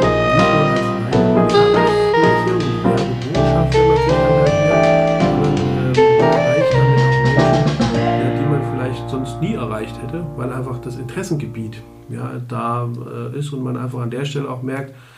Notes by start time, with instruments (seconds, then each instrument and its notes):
0.01 upright bass A#1, grand piano F3 A#3 D#4 G#4, soprano saxophone D#5, ride
0.38 grand piano G3 C4 F4 A#4, hi-hat pedal, ride
0.76 ride
1.11 upright bass A#1, grand piano F#3 B3 E4 A4, ride
1.35 grand piano F3 A#3 D#4 G#4
1.49 hi-hat pedal, ride
1.53 soprano saxophone G#4
1.73 grand piano F3 A#3 D#4 G#4, soprano saxophone A#4, ride
1.87 soprano saxophone G#4, ride
2.11 soprano saxophone A#4, muted upright bass stroke
2.22 upright bass A#1, grand piano F3 A#3 D#4 G#4, ride
2.47 ride
2.60 ride
2.84 grand piano G3 C4 F4 A#4
2.97 hi-hat pedal, ride
3.21 muted upright bass stroke, ride
3.34 upright bass C2, grand piano E3 A3 D4 G4, ride
3.72 soprano saxophone A4, hi-hat pedal, ride
3.96 soprano saxophone A#4, ride
4.09 grand piano E3 A3 D4 G4, soprano saxophone C5, ride
4.46 upright bass G1, soprano saxophone D5, ride
4.70 grand piano E3 A3 D4 G4
4.83 hi-hat pedal, ride
5.07 ride
5.20 upright bass A#1, grand piano D3 G3 C4 F4, snare, ride
5.44 kick, ride
5.57 upright bass F1, ride
5.94 soprano saxophone A4, hi-hat pedal, ride
6.19 grand piano E3 A3 D4 G4, soprano saxophone A#4, ride
6.32 soprano saxophone D5, ride
6.61 soprano saxophone C5
6.70 upright bass C2, ride
6.75 soprano saxophone A#4
6.97 snare
7.11 hi-hat pedal
7.24 snare
7.37 grand piano E3 A3 D4 G4, snare
7.52 snare
7.66 upright bass D2, snare
7.79 upright bass B1, grand piano A#2, snare
7.88 grand piano A#3
7.94 upright bass A#1, grand piano D4, kick, crash
8.00 grand piano F4
8.07 grand piano F5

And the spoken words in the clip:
nicht nur als reine Werbefläche und Werbebotschaft, wenn man sich engagiert, sondern ähm, man erreicht damit auch Menschen, ja, die man vielleicht sonst nie erreicht hätte, weil einfach das Interessengebiet ja, da äh, ist und man einfach an der Stelle auch merkt,